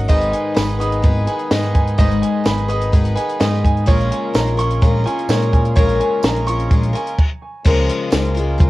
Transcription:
0.08 picked electric bass G#1, twelve-string acoustic guitar G#2 D#3 G#3 B3 D#4 B4, harmonium D#3 G#3 B3 G#4, upright piano D#5, kick, closed hi-hat
0.21 closed hi-hat
0.31 upright piano G#5, closed hi-hat
0.54 picked electric bass G#1, twelve-string acoustic guitar G#3 B3 D#4 B4, upright piano B5, snare, closed hi-hat, tambourine
0.69 closed hi-hat
0.78 twelve-string acoustic guitar G#3 B3 D#4 B4, upright piano D#6, closed hi-hat
0.92 closed hi-hat
1.02 picked electric bass G#1, twelve-string acoustic guitar G#3 B3 D#4 B4, kick, closed hi-hat
1.27 twelve-string acoustic guitar G#3 B3 D#4 B4, upright piano G#5, closed hi-hat
1.39 closed hi-hat
1.51 picked electric bass G#2, twelve-string acoustic guitar G#3 B3 D#4 B4, upright piano D#5, snare, closed hi-hat, tambourine
1.63 snare, closed hi-hat
1.74 upright piano G#5, kick, closed hi-hat
1.87 closed hi-hat
1.98 picked electric bass G#1, twelve-string acoustic guitar G#2 D#3 G#3 B3 D#4 B4, upright piano D#5, kick, closed hi-hat
2.11 closed hi-hat
2.22 upright piano G#5, closed hi-hat
2.44 picked electric bass G#1, twelve-string acoustic guitar G#3 B3 D#4 B4, upright piano B5, snare, closed hi-hat, tambourine
2.58 closed hi-hat
2.69 twelve-string acoustic guitar G#3 B3 D#4 B4, upright piano D#6, closed hi-hat
2.82 closed hi-hat
2.93 picked electric bass G#1, twelve-string acoustic guitar G#3 B3 D#4 B4, kick, closed hi-hat
3.05 closed hi-hat
3.16 twelve-string acoustic guitar G#3 B3 D#4 B4, upright piano G#5, closed hi-hat
3.29 closed hi-hat
3.40 picked electric bass G#2, twelve-string acoustic guitar G#3 B3 D#4 B4, upright piano D#5, snare, closed hi-hat, tambourine
3.54 snare
3.65 upright piano G#5, kick, closed hi-hat
3.77 closed hi-hat
3.86 picked electric bass A#1, twelve-string acoustic guitar A#2 G#3 C#4 F4 A#4, harmonium C#3 A#3 F4, upright piano C#5, kick, closed hi-hat
4.00 closed hi-hat
4.11 upright piano G#5, closed hi-hat
4.34 picked electric bass A#1, twelve-string acoustic guitar G#3 C#4 F4 A#4, upright piano A#5, snare, closed hi-hat, tambourine
4.47 closed hi-hat
4.57 twelve-string acoustic guitar C#4 F4 A#4, upright piano C#6, closed hi-hat
4.71 closed hi-hat
4.82 picked electric bass A#1, twelve-string acoustic guitar G#3 C#4 F4 A#4, kick, closed hi-hat
5.04 twelve-string acoustic guitar C#4 F4 A#4, upright piano G#5, closed hi-hat
5.19 closed hi-hat
5.29 picked electric bass A#2, twelve-string acoustic guitar G#3 C#4 F4 A#4, upright piano C#5, snare, closed hi-hat, tambourine
5.42 closed hi-hat
5.53 upright piano G#5, kick, closed hi-hat
5.65 closed hi-hat
5.75 picked electric bass A#1, twelve-string acoustic guitar A#2 G#3 C#4 F4 A#4, upright piano C#5, kick, closed hi-hat
5.89 closed hi-hat
6.00 upright piano G#5, closed hi-hat
6.23 picked electric bass A#1, twelve-string acoustic guitar G#3 C#4 F4, upright piano A#5, snare, closed hi-hat, tambourine
6.28 twelve-string acoustic guitar A#4
6.36 closed hi-hat
6.47 twelve-string acoustic guitar F4 A#4, upright piano C#6, closed hi-hat
6.51 twelve-string acoustic guitar C#4
6.60 closed hi-hat
6.71 picked electric bass A#1, twelve-string acoustic guitar G#3 C#4 F4 A#4, kick, closed hi-hat
6.83 closed hi-hat
6.93 twelve-string acoustic guitar C#4 F4 A#4, upright piano G#5, closed hi-hat
7.07 closed hi-hat
7.19 kick, crash
7.65 picked electric bass C#2, twelve-string acoustic guitar C#3 F3 G#3 F4 A#4, harmonium C#3 G#3 A#3 F4, kick, crash
7.89 closed hi-hat
8.10 picked electric bass C#2, twelve-string acoustic guitar F3 G#3 F4 A#4, snare, closed hi-hat, tambourine
8.25 closed hi-hat
8.34 twelve-string acoustic guitar G#3 F4 A#4, closed hi-hat
8.58 picked electric bass C#2, twelve-string acoustic guitar F3 G#3 F4 A#4, kick, closed hi-hat

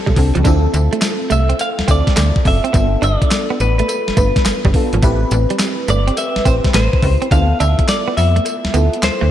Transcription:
Already playing: fm electric piano C4 D4 G4 A4, clean electric guitar A4
0.06 fm bass B1, clean electric guitar G3, kick
0.16 fm bass C2, fm electric piano C4 D4 G4 A4, muted clean electric guitar stroke, kick, open hi-hat
0.35 fm bass C#2, clean electric guitar F3, closed hi-hat
0.44 fm bass D2, fm electric piano C4 E4 F4 A4, clean electric guitar D4, kick, closed hi-hat, tambourine, cowbell
0.74 fm bass D2, muted clean electric guitar stroke, closed hi-hat, tambourine
0.93 clean electric guitar A3, closed hi-hat
1.02 muted clean electric guitar stroke, snare, clap, closed hi-hat, tambourine, cowbell
1.30 fm bass C2, clean electric guitar A3 E5, closed hi-hat, tambourine
1.49 clean electric guitar C4, closed hi-hat
1.59 clean electric guitar F5, closed hi-hat, tambourine, cowbell
1.79 fm bass D2, snare
1.88 fm bass D2, clean electric guitar C4 D5, fm electric piano C4 E4 F4 A4, kick, closed hi-hat, tambourine
2.07 kick, snare, closed hi-hat
2.16 fm bass D2, clean electric guitar A3, snare, clap, closed hi-hat, tambourine, cowbell
2.36 kick
2.45 fm bass F#1, fm electric piano C4 E4 F4 A4, clean electric guitar E5, muted clean electric guitar stroke, kick, open hi-hat
2.64 clean electric guitar C4, closed hi-hat
2.73 fm bass G1, clean electric guitar B3, fm electric piano B3 D4 F4 A4, kick, closed hi-hat, tambourine, cowbell
3.02 fm bass G1, clean electric guitar D4 D5, closed hi-hat, tambourine
3.21 muted clean electric guitar stroke, kick, closed hi-hat
3.31 snare, clap, closed hi-hat, tambourine, cowbell
3.50 clean electric guitar B3
3.60 fm bass A1, clean electric guitar B4, muted clean electric guitar stroke, closed hi-hat, tambourine
3.78 clean electric guitar A3 B4, closed hi-hat
3.88 closed hi-hat, tambourine, cowbell
4.08 fm bass G1, snare
4.17 fm bass G1, clean electric guitar A3, fm electric piano B3 D4 F4 B4, kick, closed hi-hat, tambourine
4.36 kick, snare, closed hi-hat
4.45 fm bass G1, snare, clap, closed hi-hat, tambourine, cowbell
4.65 fm bass G1, clean electric guitar G3, kick
4.74 fm electric piano B3 D4 F4 A4, muted clean electric guitar stroke, kick, open hi-hat
4.93 fm bass G#1, clean electric guitar F3, closed hi-hat
5.03 fm bass A1, clean electric guitar A3, fm electric piano C4 E4 G4 B4, kick, closed hi-hat, tambourine, cowbell
5.31 fm bass A1, muted clean electric guitar stroke, closed hi-hat, tambourine
5.50 clean electric guitar G3, closed hi-hat
5.59 muted clean electric guitar stroke, snare, clap, closed hi-hat, tambourine, cowbell
5.88 fm bass G1, clean electric guitar A3 D5, closed hi-hat, tambourine
6.07 clean electric guitar C4, closed hi-hat
6.17 clean electric guitar E5, closed hi-hat, tambourine, cowbell
6.36 fm bass A1, snare
6.45 fm bass A1, fm electric piano C4 E4 G4 B4, clean electric guitar C4 C5, kick, closed hi-hat, tambourine
6.64 kick, snare, closed hi-hat
6.74 fm bass A1, clean electric guitar A3 C5, snare, clap, closed hi-hat, tambourine, cowbell
6.93 kick
7.03 fm bass C#2, fm electric piano C4 E4 G4 B4, muted clean electric guitar stroke, kick, open hi-hat
7.22 clean electric guitar C4, closed hi-hat
7.31 fm bass D2, fm electric piano B3 E4 F4 A4, clean electric guitar D4 F5, kick, closed hi-hat, tambourine, cowbell
7.60 fm bass D2, clean electric guitar D4 E5, closed hi-hat, tambourine
7.79 muted clean electric guitar stroke, kick, closed hi-hat
7.88 clean electric guitar D5, snare, clap, closed hi-hat, tambourine, cowbell
8.08 clean electric guitar B3
8.17 fm bass F2, clean electric guitar E5, muted clean electric guitar stroke, open hi-hat, tambourine
8.36 clean electric guitar A3, closed hi-hat
8.45 closed hi-hat, tambourine, cowbell
8.65 fm bass D2, snare
8.74 fm bass D2, clean electric guitar B3, fm electric piano B3 E4 F4 A4, closed hi-hat, tambourine
8.93 closed hi-hat
9.03 fm bass D2, clean electric guitar C5, snare, clap, closed hi-hat, tambourine, cowbell
9.21 fm bass D2, clean electric guitar A3

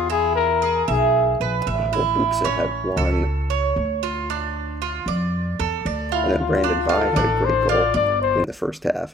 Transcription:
Already playing: upright bass E2, trumpet F4
0.10 cuban tres E4, trumpet G#4
0.36 trumpet A#4
0.62 cuban tres G#4
0.88 upright bass B1, trumpet G#4, cuban tres E5
1.40 upright bass A#1, cuban tres B4
1.67 upright bass A1, cuban tres E5
1.93 cuban tres E4
2.45 cuban tres C#4
2.97 upright bass C#2, cuban tres A4
3.50 cuban tres C#5
3.76 upright bass D2
4.03 cuban tres F4
4.30 cuban tres D4
4.82 cuban tres F4
5.06 upright bass F2, cuban tres D5
5.59 upright bass E2, cuban tres A4
5.85 upright bass D2, cuban tres D5
6.12 trumpet E4, cuban tres F4
6.40 trumpet F4
6.64 cuban tres D4
6.89 cuban tres F4, trumpet A4
7.16 upright bass A1, cuban tres D4
7.45 trumpet C5
7.69 cuban tres F4, trumpet D5
7.94 upright bass G1, cuban tres D5, trumpet D5
8.22 trumpet C5

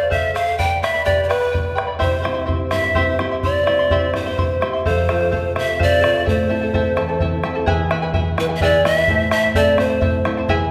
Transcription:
Already playing: pan flute D5
0.00 charango F5
0.10 charango A4 C5 F5, pan flute E5, bombo low
0.24 bombo rim
0.34 charango A4 C5 F5, pan flute F5, bombo rim
0.46 charango C5 F5
0.58 charango B4 D5 G5 B5, pan flute G5, bombo rim, bombo low
0.82 charango B4 D5 G5 B5, pan flute E5, bombo rim
0.94 charango B4 D5 B5
1.05 charango G4 B4 D5 G5 B5, pan flute D5, bombo rim, bombo low
1.23 pan flute D5
1.29 pan flute B4, charango B4 D5 G5 B5, bombo rim
1.40 charango B4 D5 B5, bombo rim
1.52 charango B4 D5 G5 B5, bombo low
1.66 bombo rim
1.75 charango B4 D5 G5 B5, bombo rim
1.87 charango B4 D5 B5
1.99 nylon-string guitar C3, charango E4 G4 C5 E5 C6, pan flute C5, bombo low
2.14 bombo rim
2.22 nylon-string guitar C4 E4 G4, charango E4 C5 E5 C6, bombo rim
2.34 charango E4 E5 C6, bombo rim
2.46 nylon-string guitar C4 E4 G4, charango E4 C5 E5 C6, bombo rim, bombo low
2.60 bombo rim
2.71 nylon-string guitar G2, charango E4 C5 E5 C6, pan flute E5, bombo rim
2.84 charango E4 E5 C6
2.95 nylon-string guitar C4 E4 G4, charango E4 G4 C5 E5 C6, bombo low
3.07 bombo rim
3.19 nylon-string guitar C4 E4 G4, charango E4 C5 E5 C6, bombo rim
3.31 charango E4 E5 C6
3.43 nylon-string guitar C3, charango E4 C5 E5 C6, pan flute D5, bombo low
3.55 bombo rim
3.66 nylon-string guitar C4 E4 G4, charango E4 C5 E5 C6, bombo rim
3.79 charango E4 E5 C6, bombo rim
3.90 nylon-string guitar C4 E4 G4, charango E4 G4 C5 E5 C6, bombo low
4.02 bombo rim
4.14 nylon-string guitar G2, charango E4 C5 E5 C6, pan flute C5, bombo rim
4.26 charango E4 E5 C6
4.37 nylon-string guitar C4 E4 G4, charango E4 C5 E5 C6, bombo low
4.50 bombo rim
4.61 nylon-string guitar C4 E4 G4, charango E4 C5 E5 C6, bombo rim
4.73 charango E4 E5 C6
4.85 nylon-string guitar F2, charango A4 C5 F5, pan flute C5, bombo low
4.97 bombo rim
5.09 nylon-string guitar C4 F4 A4, charango A4 C5 F5, bombo rim
5.19 charango C5 F5, bombo rim
5.31 nylon-string guitar C4 F4 A4, charango A4 C5 F5, bombo rim, bombo low
5.45 bombo rim
5.55 nylon-string guitar C3, charango A4 C5 F5, pan flute E5, bombo rim
5.67 charango C5 F5
5.79 nylon-string guitar C4 F4 A4, charango A4 C5 F5, pan flute D5, bombo low
5.92 bombo rim
6.00 nylon-string guitar C4 F4 A4, charango A4 C5 F5, bombo rim
6.13 charango C5 F5
6.25 nylon-string guitar A2, charango E4 A4 E5 A5, pan flute C5, bombo low
6.49 nylon-string guitar C4 E4 A4, charango E4 A4 E5 A5
6.62 charango E4 A4 A5
6.74 nylon-string guitar C4 E4 A4, charango E4 A4 C5 E5 A5, bombo rim, bombo low
6.96 nylon-string guitar E2, charango E4 A4 E5 A5, bombo rim
7.09 charango E4 A4 A5
7.20 nylon-string guitar C4 E4 A4, charango E4 A4 E5 A5, bombo low
7.32 bombo rim
7.44 nylon-string guitar C4 E4 A4, charango E4 A4 E5 A5, bombo rim
7.55 charango E4 A4 A5, bombo rim
7.66 nylon-string guitar E2, charango E4 G#4 B4 E5 G#5, bombo low
7.91 charango E4 B4 E5 G#5, bombo rim
8.02 charango E4 B4 G#5
8.14 nylon-string guitar B3 E4 G#4, charango E4 B4 E5 G#5, bombo low
8.37 nylon-string guitar B3 E4 G#4, charango E4 B4 E5 G#5, pan flute B4, bombo rim
8.49 charango E4 B4 G#5, bombo rim
8.56 pan flute E5
8.61 charango E4 G#4 B4 E5 G#5, pan flute D5, bombo rim, bombo low
8.73 bombo rim
8.85 nylon-string guitar B3 E4 G#4, charango E4 B4 E5 G#5, pan flute E5, bombo rim
8.97 charango E4 B4 G#5
9.08 nylon-string guitar A2, charango E4 C5 E5 A5, bombo low
9.31 charango E4 C5 E5 A5, pan flute E5, bombo rim
9.44 charango E4 C5 A5
9.55 nylon-string guitar C4 E4 A4, charango E4 A4 C5 E5 A5, pan flute D5, bombo low
9.78 nylon-string guitar C4 E4 A4, charango E4 C5 E5 A5, pan flute C5, bombo rim
9.90 charango E4 C5 A5, bombo rim
10.01 charango E4 C5 E5 A5, bombo rim, bombo low
10.14 bombo rim
10.25 nylon-string guitar C4 E4 A4, charango E4 C5 E5 A5, bombo rim
10.37 charango E4 C5 A5
10.48 nylon-string guitar E2, charango E4 G#4 B4 E5 G#5, bombo low

